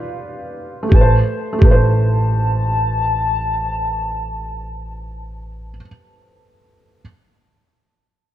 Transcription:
Already playing: felt piano F4 G4 B4 D5, soft synth lead F5
0.83 felt piano A3
0.89 upright bass A1, felt piano G4, kick
0.94 felt piano B4, soft synth lead A5
1.01 felt piano C5
1.53 felt piano A3
1.59 upright bass A1, felt piano G4, kick
1.63 felt piano B4, soft synth lead A5
1.71 felt piano C5

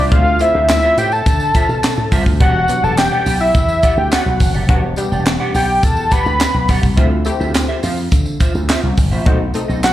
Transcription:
Already playing: analog synth lead D5, clean electric guitar E5
0.00 clean electric guitar F4 C5
0.11 slap bass D2, analog polysynth A3 C4 E4 F4, clean electric guitar F4 C5 E5, analog synth lead F5, kick, closed hi-hat
0.26 muted clean electric guitar stroke
0.39 analog polysynth A3 C4 E4 F4, analog synth lead E5, muted clean electric guitar stroke, closed hi-hat, tambourine
0.55 slap bass D2, clean electric guitar F4 C5 F5
0.69 analog synth lead E5, snare, clap, closed hi-hat, tambourine
0.83 clean electric guitar F4 C5 E5
0.97 slap bass A2, clean electric guitar F4 C5 E5, analog synth lead G5, closed hi-hat, tambourine
1.12 analog synth lead A5, tambourine
1.26 slap bass D3, kick, closed hi-hat, tambourine
1.40 muted clean electric guitar stroke, tambourine
1.54 clean electric guitar F4 C5 E5, kick, closed hi-hat, tambourine
1.69 slap bass B2, muted clean electric guitar stroke, tambourine
1.83 muted clean electric guitar stroke, snare, clap, closed hi-hat, tambourine
1.98 slap bass A2, muted clean electric guitar stroke
2.12 slap bass C2, clean electric guitar F4 C5 E5, kick, open hi-hat, tambourine
2.26 slap bass D2, muted clean electric guitar stroke, kick, tambourine
2.40 slap bass E1, analog polysynth G3 B3 D4 F#4, clean electric guitar G4 D5 F#5, analog synth lead F#5, kick, closed hi-hat
2.55 muted clean electric guitar stroke
2.68 analog polysynth F#3 G3 B3 D4, muted clean electric guitar stroke, closed hi-hat, tambourine
2.83 slap bass E1, clean electric guitar G4 D5 F#5, analog synth lead A5, tambourine
2.97 analog synth lead G5, snare, clap, closed hi-hat, tambourine
3.12 clean electric guitar G4 D5 F#5
3.26 slap bass B1, clean electric guitar G4 D5 G5, open hi-hat, tambourine
3.40 analog synth lead E5, muted clean electric guitar stroke, tambourine
3.54 slap bass E2, analog synth lead E5, muted clean electric guitar stroke, kick, closed hi-hat, tambourine
3.68 muted clean electric guitar stroke, tambourine
3.83 clean electric guitar G4 D5 F#5, kick, closed hi-hat, tambourine
3.97 slap bass D2, analog synth lead G5, muted clean electric guitar stroke
4.11 clean electric guitar G4 D5 F#5, analog synth lead F#5, snare, clap, closed hi-hat, tambourine
4.26 slap bass B1, muted clean electric guitar stroke
4.40 slap bass E1, muted clean electric guitar stroke, kick, open hi-hat, tambourine
4.54 slap bass F#1, clean electric guitar G4 D5 F#5, tambourine
4.69 slap bass E1, analog polysynth G3 B3 D4 F#4, clean electric guitar G4 D5 F#5, kick, closed hi-hat
4.83 muted clean electric guitar stroke
4.96 analog polysynth G3 B3 D4 G4, muted clean electric guitar stroke, closed hi-hat, tambourine
5.12 slap bass E1, clean electric guitar G4 D5 G5, tambourine
5.26 snare, clap, closed hi-hat, tambourine
5.40 clean electric guitar G4 D5 F#5
5.54 slap bass B1, clean electric guitar G4 D5 F#5, analog synth lead G5, open hi-hat, tambourine
5.69 muted clean electric guitar stroke
5.83 slap bass E2, analog synth lead A5, kick, closed hi-hat, tambourine
5.97 muted clean electric guitar stroke, tambourine
6.11 clean electric guitar G4 D5 F#5, analog synth lead B5, kick, closed hi-hat, tambourine
6.26 slap bass D2, muted clean electric guitar stroke, tambourine
6.40 muted clean electric guitar stroke, snare, clap, closed hi-hat, tambourine
6.54 slap bass B1, muted clean electric guitar stroke
6.68 slap bass B1, clean electric guitar G4 D5 F#5, kick, open hi-hat, tambourine
6.83 slap bass C2, muted clean electric guitar stroke, kick, tambourine
6.97 slap bass D2, analog polysynth A3 C4 E4 F4, clean electric guitar F4 C5 E5, kick, closed hi-hat
7.11 muted clean electric guitar stroke
7.25 analog polysynth A3 C4 E4 G4, muted clean electric guitar stroke, closed hi-hat, tambourine
7.40 slap bass D2, clean electric guitar F4 C5 E5, tambourine
7.54 snare, clap, closed hi-hat, tambourine
7.69 clean electric guitar F4 C5 E5
7.83 slap bass F2, clean electric guitar F4 C5 F5, open hi-hat, tambourine
7.97 muted clean electric guitar stroke, tambourine
8.11 slap bass D3, muted clean electric guitar stroke, kick, closed hi-hat, tambourine
8.26 muted clean electric guitar stroke, tambourine
8.40 clean electric guitar F4 C5 E5, kick, closed hi-hat, tambourine
8.55 slap bass D2, muted clean electric guitar stroke, tambourine
8.69 clean electric guitar F4 C5 E5, snare, clap, closed hi-hat, tambourine
8.83 slap bass C2, muted clean electric guitar stroke
8.97 slap bass G1, muted clean electric guitar stroke, kick, open hi-hat, tambourine
9.11 slap bass A1, clean electric guitar F4 C5 E5, tambourine
9.26 slap bass B1, analog polysynth A3 C4 D#4 F#4, clean electric guitar D#4 A4 C5, kick, closed hi-hat
9.40 muted clean electric guitar stroke
9.54 analog polysynth A3 C4 D#4 A4, muted clean electric guitar stroke, closed hi-hat, tambourine
9.68 slap bass B1, clean electric guitar D#4 A4 D#5, tambourine
9.83 analog synth lead F#5, snare, clap, closed hi-hat, tambourine

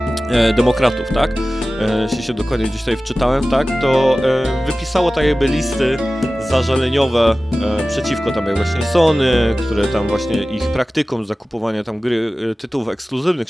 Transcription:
Already playing: fm bass D2, cuban tres D4, clarinet E5
0.07 steel-string acoustic guitar D3 A3 D4 F4, high bongo, high conga, maracas
0.32 fm bass A1, cuban tres A3, clarinet F5, high bongo, high conga, maracas
0.58 cuban tres C4, clarinet D5, muted steel-string acoustic guitar stroke, high bongo, high conga, claves, maracas
0.83 cuban tres A3, clarinet C5, high bongo, high conga, maracas
1.09 fm bass E1, steel-string acoustic guitar E3 A3 C4, high bongo, low bongo, high conga, maracas
1.13 steel-string acoustic guitar E4
1.35 steel-string acoustic guitar C4 E4, cuban tres E4, clarinet A4, high bongo, high conga, claves, maracas
1.39 steel-string acoustic guitar A3
1.61 steel-string acoustic guitar E3 G3 E4, cuban tres G3, clarinet A#4, high bongo, high conga, maracas
1.86 steel-string acoustic guitar G3 E4, cuban tres A#3, high conga, maracas
2.12 steel-string acoustic guitar E3 G3, high bongo, high conga, claves, maracas
2.16 steel-string acoustic guitar E4
2.38 fm bass A1, cuban tres E4, high bongo, high conga, maracas
2.64 muted steel-string acoustic guitar stroke, high bongo, high conga, maracas
2.89 cuban tres A4, high bongo, high conga, claves, maracas
3.15 fm bass F1, steel-string acoustic guitar E3 A3 C#4 E4, high bongo, low bongo, high conga, maracas
3.41 steel-string acoustic guitar A3 C#4 E4, cuban tres F4, high bongo, high conga, maracas
3.67 steel-string acoustic guitar C3 F3 A3 C4 F4, clarinet F5, high bongo, high conga, claves, maracas
3.92 steel-string acoustic guitar F3 A3 C4 F4, cuban tres C4, clarinet D5, high conga, maracas
4.18 steel-string acoustic guitar F3 A3 C4 F4, high bongo, high conga, maracas
4.43 fm bass A#1, cuban tres A#3, clarinet C5, high bongo, high conga, maracas
4.69 cuban tres F4, muted steel-string acoustic guitar stroke, high bongo, high conga, claves, maracas
4.95 cuban tres A#3, high bongo, high conga, maracas
5.20 fm bass A1, steel-string acoustic guitar F3 A#3 C4 F4, clarinet C5, high bongo, low bongo, high conga, maracas
5.46 steel-string acoustic guitar A#3 C4 F4, cuban tres E4, clarinet D5, high bongo, high conga, claves, maracas
5.71 steel-string acoustic guitar E3 A3 C#4 E4, cuban tres A3, clarinet C#5, high bongo, high conga, maracas
5.91 clarinet F5
5.98 steel-string acoustic guitar A3 C#4 E4, cuban tres C#4, clarinet E5, high conga, maracas
6.23 steel-string acoustic guitar E3 C#4 E4, high bongo, high conga, claves, maracas
6.49 fm bass E2, cuban tres E4, high bongo, high conga, maracas
6.75 muted steel-string acoustic guitar stroke, high bongo, high conga, maracas
7.01 cuban tres A4, high bongo, high conga, claves, maracas
7.26 fm bass D2, steel-string acoustic guitar E3 A3 C#4 E4, high bongo, high conga, maracas
7.52 steel-string acoustic guitar A3 C#4 E4, cuban tres E4, low bongo, high conga, maracas
7.77 steel-string acoustic guitar D3 F3 A3 D4 E4, clarinet D5, high bongo, high conga, claves, maracas
8.03 steel-string acoustic guitar F3 A3 D4 E4, cuban tres D4, clarinet E5, high conga, maracas
8.29 steel-string acoustic guitar F3 A3 D4, high bongo, high conga, maracas
8.55 fm bass E2, cuban tres G3, clarinet F5, high bongo, high conga, maracas
8.80 cuban tres A#3, clarinet D5, muted steel-string acoustic guitar stroke, high bongo, high conga, claves, maracas
9.06 cuban tres G3, clarinet C5, high bongo, high conga, maracas
9.31 fm bass C2, steel-string acoustic guitar E3 G3 E4, high bongo, low bongo, high conga, maracas
9.57 steel-string acoustic guitar G3 E4, cuban tres E4, clarinet A#4, high bongo, high conga, claves, maracas
9.83 steel-string acoustic guitar C3 E3 G3 C4 E4, cuban tres G3, clarinet C5, high bongo, high conga, maracas
10.08 steel-string acoustic guitar E3 G3 C4 E4, cuban tres C4, high conga, maracas
10.34 steel-string acoustic guitar E3 E4, high bongo, high conga, claves, maracas
10.60 fm bass D2, cuban tres C4, high bongo, high conga, maracas

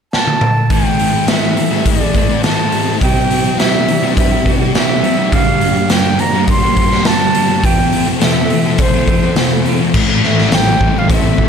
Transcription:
0.13 flute A5, snare
0.27 high tom
0.41 mid tom
0.69 overdriven electric guitar A2 E3 C4 E4 A4, analog synth pad E3 G3 A3 C4 G4, distorted electric guitar A3, flute G5, kick, open hi-hat
0.84 overdriven electric guitar C4 E4 A4
0.99 overdriven electric guitar E3 C4 E4 A4, open hi-hat
1.13 distorted electric guitar E3 A3
1.27 overdriven electric guitar A2 E3 C4 E4 A4, distorted electric guitar A3, flute E5, snare, open hi-hat
1.56 overdriven electric guitar E3 C4 E4 A4, muted distorted electric guitar stroke, open hi-hat
1.71 distorted electric guitar E3 A3, overdriven electric guitar C4 E4 A4
1.86 flute D5, kick, open hi-hat
2.00 distorted electric guitar E3 A3, overdriven electric guitar C4 E4 A4
2.14 distorted electric guitar A2 A3, overdriven electric guitar E3 C4 E4 A4, kick, open hi-hat
2.29 overdriven electric guitar C4 E4 A4, muted distorted electric guitar stroke
2.43 overdriven electric guitar A2 E3 C4 E4 A4, distorted electric guitar A3, flute A5, snare, open hi-hat
2.72 distorted electric guitar A2 A3, overdriven electric guitar E3 C4 E4 A4, open hi-hat
2.87 distorted electric guitar E3 A3, overdriven electric guitar C4 E4 A4
3.01 overdriven electric guitar C3 G3 C4 E4 G4, analog synth pad E3 G3 D4, flute G5, kick, open hi-hat
3.17 overdriven electric guitar C4 E4 G4
3.30 overdriven electric guitar G3 C4 E4 G4, open hi-hat
3.45 distorted electric guitar G3 C4
3.59 overdriven electric guitar C3 G3 C4 E4 G4, flute E5, snare, open hi-hat
3.88 overdriven electric guitar G3 C4 E4 G4, muted distorted electric guitar stroke, open hi-hat
4.03 distorted electric guitar G3, overdriven electric guitar C4 E4 G4
4.17 flute E5, kick, open hi-hat
4.31 distorted electric guitar G3, overdriven electric guitar C4 E4 G4
4.45 distorted electric guitar C3, overdriven electric guitar G3 C4 E4, kick, open hi-hat
4.49 overdriven electric guitar G4
4.60 overdriven electric guitar C4 E4 G4, muted distorted electric guitar stroke
4.74 overdriven electric guitar C3 G3 C4 E4 G4, flute E5, snare, open hi-hat
5.02 distorted electric guitar C3, overdriven electric guitar G3 C4 E4, open hi-hat
5.07 overdriven electric guitar G4
5.16 distorted electric guitar G3 C4, overdriven electric guitar E4 G4
5.21 overdriven electric guitar C4
5.32 overdriven electric guitar G2 D3 G3 A#3 D4 G4, analog synth pad F3 A#3, flute F5, kick, open hi-hat
5.47 overdriven electric guitar G3 A#3 D4 G4
5.61 overdriven electric guitar G3 A#3 D4 G4, open hi-hat
5.75 distorted electric guitar D3 G3
5.90 overdriven electric guitar G2 D3 G3 A#3 D4 G4, flute G5, snare, open hi-hat
6.19 overdriven electric guitar G3 A#3 D4 G4, flute A#5, muted distorted electric guitar stroke, open hi-hat
6.33 distorted electric guitar D3, overdriven electric guitar G3 A#3 D4 G4
6.48 flute C6, kick, open hi-hat
6.62 distorted electric guitar D3 G3, overdriven electric guitar A#3 D4 G4
6.66 overdriven electric guitar G3
6.76 distorted electric guitar G2 D3, overdriven electric guitar G3 A#3 D4 G4, kick, open hi-hat
6.91 overdriven electric guitar G3 A#3 D4 G4, muted distorted electric guitar stroke, snare
7.05 overdriven electric guitar G2 D3 G3 A#3, flute A5, snare, open hi-hat
7.09 overdriven electric guitar D4 G4
7.34 distorted electric guitar G2 D3, overdriven electric guitar G3 A#3 D4 G4, open hi-hat
7.48 distorted electric guitar D3, overdriven electric guitar G3 A#3 D4 G4
7.63 overdriven electric guitar F2 C3 F3 A3 C4 F4, analog synth pad F3 A3 C4 A4, flute G5, kick, open hi-hat
7.78 overdriven electric guitar F3 A3 C4 F4
7.92 overdriven electric guitar F3 A3 C4 F4, open hi-hat
8.07 distorted electric guitar C3 F3
8.21 overdriven electric guitar F2 C3 F3 A3 C4 F4, flute E5, snare, open hi-hat
8.50 overdriven electric guitar F3 A3 C4 F4, muted distorted electric guitar stroke, open hi-hat
8.65 distorted electric guitar C3, overdriven electric guitar F3 A3 C4 F4
8.78 flute C5, kick, open hi-hat
8.92 distorted electric guitar C3 F3, overdriven electric guitar A3 C4 F4
8.97 overdriven electric guitar F3
9.07 distorted electric guitar F2 C3, overdriven electric guitar F3 A3 C4, kick, open hi-hat
9.11 overdriven electric guitar F4
9.22 overdriven electric guitar F3 A3 C4 F4, muted distorted electric guitar stroke
9.36 overdriven electric guitar F2 C3 F3 A3 C4 F4, snare, open hi-hat
9.65 distorted electric guitar F2 C3, overdriven electric guitar F3 A3 C4, open hi-hat
9.69 overdriven electric guitar F4
9.79 distorted electric guitar C3, overdriven electric guitar F3 A3 C4 F4
9.94 picked electric bass A1, overdriven electric guitar A2, analog synth pad G3 A3 C4 E4 A4, kick, crash
10.23 picked electric bass A1, overdriven electric guitar E3, flute E5, snare
10.38 snare
10.52 picked electric bass A1, overdriven electric guitar E3, distorted electric guitar G3, flute G5, snare, open hi-hat
10.81 picked electric bass A1, overdriven electric guitar G3, distorted electric guitar E4, kick
10.98 flute F5
11.10 picked electric bass A1, overdriven electric guitar C4, flute E5, kick, open hi-hat
11.38 picked electric bass A1, distorted electric guitar E3, overdriven electric guitar G3, kick

